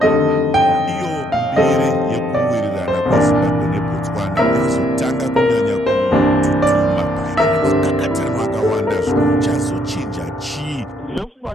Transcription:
0.01 F2 D#3 G3 A4 D#5
0.05 D3 A3
0.54 G5
1.32 F5
1.56 D#3 F3 G3 C4 A4 D#5
2.34 D5
2.88 C5
3.05 C2 G2
3.10 A#2 E3 A#4 D5
3.17 D4
4.37 C3 G3 A#3 C4 A#4 E5
4.41 E4
5.36 A#4
5.86 C5
6.11 C2 G2 E3 A#3 D4
6.62 D5
7.37 A#4 E5
7.61 G2 D3 G3 C4
8.11 E4
8.38 G4
8.63 A4
8.87 A#4
9.07 C2 G2
9.12 A#2 D3
9.18 D4

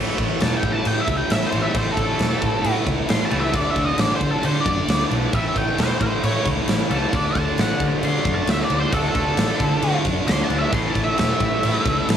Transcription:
Already playing: A1 A2 E3
0.00 A3
0.18 A1, kick, crash
0.40 E1 A5, snare, crash
0.57 G5
0.63 A2, kick, crash
0.72 A5
0.85 A2 G5, crash
1.01 E5
1.08 C#2, kick, crash
1.17 G5
1.30 A1 E5, snare, crash
1.43 C5, snare
1.51 A1 A2 E3 A3, crash
1.62 E5
1.74 A1 A2 E3 A3 C5, kick, crash
1.91 A4
1.97 A1, kick, crash
2.19 E1, snare, crash
2.42 A2, kick, crash
2.64 A2, crash
2.87 C#2, kick, crash
3.09 A1 C6, snare, crash
3.25 A5
3.29 C#2 A2 E3 A3, crash
3.41 E5
3.51 D2 D3 A3 D4 D5, kick, crash
3.70 E5
3.76 D2, kick, crash
3.85 D#5
3.98 A1 D5, snare, crash
4.16 C5
4.21 D3, kick, crash
4.31 A4
4.43 D3 C5, crash
4.60 D5
4.66 F#2, kick, crash
4.88 D2, snare, crash
5.09 B1 D3 A3 D4, crash
5.32 A1 A2 E3 A3 E5, kick, crash
5.56 A1 G5, kick, crash
5.78 E1 C5, snare, crash
6.01 A2 C5, kick, crash
6.23 A2 C#5, crash
6.45 C#2, kick, crash
6.68 A1, snare, crash
6.89 C#2 A2 E3 A3 A5, crash
7.12 D2 D3 A3 D4 D5, kick, crash
7.35 D2 A5, kick, crash
7.58 A1 F#5, snare, crash
7.80 D3, kick, crash
8.03 D3 C6, crash
8.25 F#2, kick, crash
8.35 A5
8.47 D2 E5, snare, crash
8.60 D5, snare
8.69 D2 D3 A3 D4, crash
8.79 C5
8.92 D2 D3 A3 D4 A4, kick, crash
9.09 A4
9.15 D2, kick, crash
9.37 A1, snare, crash
9.60 D3, kick, crash
9.82 D3, crash
10.05 F#2, kick, crash
10.27 D2 C6, snare, crash
10.43 A5
10.49 D2 D3 A3 D4, crash
10.58 E5
10.71 A1 A2 E3 A3 C6, kick, crash
10.89 A5
10.95 A1, kick, crash
11.04 E5
11.18 E1 E5, snare, crash
11.40 A2, kick, crash
11.63 A2, crash
11.86 C#2, kick, crash
12.09 A1, snare, crash

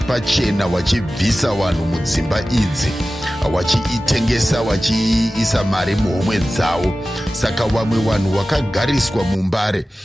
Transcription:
Already playing: A#2 F3 A3 D4 F4 D5 A5 A#5
0.00 A#1 F3, kick, closed hi-hat, tambourine
0.22 A#1 A#2 F3 A3 D4, open hi-hat, tambourine
0.43 A#1 D4, kick, snare, closed hi-hat, tambourine
0.54 F3 A3 D4
0.65 A#1 F3, open hi-hat, tambourine
0.86 G1 G2 D3 F3 A#3 D4 G5, kick, closed hi-hat, tambourine
1.08 A#3, open hi-hat
1.19 G1
1.29 G1 D3 F3 A#3 D4, kick, snare, closed hi-hat, tambourine
1.50 G1 D3 F3 A#3 D4, open hi-hat, tambourine
1.72 G1 D3, kick, snare
1.93 G1 D3 F3 A#3 D4, high tom, tambourine
2.14 G1 D4, kick, mid tom, tambourine
2.25 F3 A#3 D4, mid tom
2.35 G1 F3, floor tom, tambourine
2.47 floor tom
2.57 D2 D3 F3 C4 D4 A4, kick, crash, tambourine
2.79 D2 C4, hi-hat pedal, open hi-hat, tambourine
3.00 D2 D4, kick, snare, hi-hat pedal, open hi-hat, tambourine
3.20 D2 F3 C4 D4 A4, hi-hat pedal, open hi-hat, tambourine
3.42 D2 D4, kick, hi-hat pedal, open hi-hat
3.63 D2 F3 C4 D4 A4, hi-hat pedal, open hi-hat, tambourine
3.84 C2 F3 C4 D4 A4, kick, snare, hi-hat pedal, open hi-hat, tambourine
4.05 G1 F3 C4 D4 A4, hi-hat pedal, open hi-hat, tambourine
4.27 A1 A2 D3 E3 A3 E4, kick, hi-hat pedal, open hi-hat, tambourine
4.49 A1 E3, hi-hat pedal, open hi-hat
4.70 A1 A3, kick, snare, hi-hat pedal, open hi-hat, tambourine
4.91 A1 D3 E3 A3 E4, hi-hat pedal, open hi-hat, tambourine
5.13 A1 A3, kick, hi-hat pedal, open hi-hat, tambourine
5.33 A1 D3 E3 A3 E4, hi-hat pedal, open hi-hat, tambourine
5.55 G1 D3 E3 A3 E4, kick, snare, hi-hat pedal, open hi-hat, tambourine
5.76 A1 D3 E3 A3 E4, hi-hat pedal, open hi-hat, tambourine
5.97 A#1 A#2 D3 F3 A#3 D4 A4, kick, hi-hat pedal, open hi-hat, tambourine
6.20 A#1 A#3, hi-hat pedal, open hi-hat
6.41 A#1 C4, kick, snare, hi-hat pedal, open hi-hat, tambourine
6.53 D4
6.62 A#1 F3 A#3 D4 A4, hi-hat pedal, open hi-hat, tambourine
6.83 A#1 D4, kick, hi-hat pedal, open hi-hat
7.04 A#1 F3 A#3 D4 G4 A4, hi-hat pedal, open hi-hat, tambourine
7.16 A4
7.26 A1 F3 A#3 D4 A4, kick, snare, hi-hat pedal, open hi-hat, tambourine
7.47 F1 F3 A#3 D4 A4, hi-hat pedal, open hi-hat, tambourine
7.69 G1 G2 D3 F3 A#3 D4 A#4, kick, hi-hat pedal, open hi-hat, tambourine
7.91 G1 A#3, hi-hat pedal, open hi-hat, tambourine
8.12 G1 D4, kick, snare, hi-hat pedal, open hi-hat, tambourine
8.33 G1 F3 A#3 D4 A#4, hi-hat pedal, open hi-hat, tambourine
8.54 G1 D4, kick, hi-hat pedal, open hi-hat, tambourine
8.75 G1 F3 A#3 D4 A#4, hi-hat pedal, open hi-hat, tambourine
8.97 F1 F3 A#3 D4 A#4, kick, snare, hi-hat pedal, open hi-hat, tambourine
9.18 C2 F3 A#3 D4 A#4, hi-hat pedal, open hi-hat, tambourine

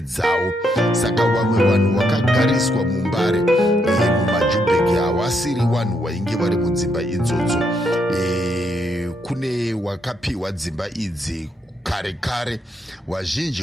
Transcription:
0.24 A#4
0.64 C5
0.76 A#2 F3 D4 F4 D5
1.17 A#2 A#4
1.43 A2
1.56 G2 B3 F4 B4
1.97 A2 D5
2.24 B2
2.28 D#5
2.37 C3 C4 D#4 A#4
3.05 D#4
3.17 F3 F4 A4
3.48 B4
3.58 G#3
3.84 A3 C#5
3.97 A#2 F3 D4 F4
4.01 D5
4.28 D5
4.41 C5
4.67 A#4
4.79 F3
5.59 A#2
6.27 D4
6.40 F3
7.19 A#2
7.29 F3
7.40 D4
7.50 F4
7.61 D5
7.86 A#4
7.92 D5

